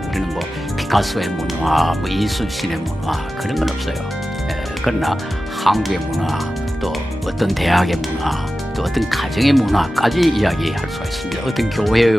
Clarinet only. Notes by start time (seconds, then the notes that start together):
Already playing: G4
0.14 F4
0.42 G4
0.70 G#4
0.97 G4
1.23 G4
1.79 G#4
2.05 A#4
3.07 G#4
3.14 G4
3.53 A#4
3.58 G#4
3.69 A#4
4.11 C5
4.65 G#4
4.77 A#4
5.20 G4
5.32 G4
5.75 F4
5.86 G4
8.05 G4
8.32 A#4
8.59 G4
8.87 F4
9.13 G4
9.41 G#4
9.68 G4
9.94 G4
10.48 G#4
10.76 A#4
11.57 C5
11.74 G#4
11.86 A#4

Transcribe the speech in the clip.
우리는 뭐 피카소의 문화, 뭐 이순신의 문화 그런 건 없어요. 에, 그러나 한국의 문화, 또 어떤 대학의 문화, 또 어떤 가정의 문화까지 이야기할 수가 있습니다. 어떤 교회의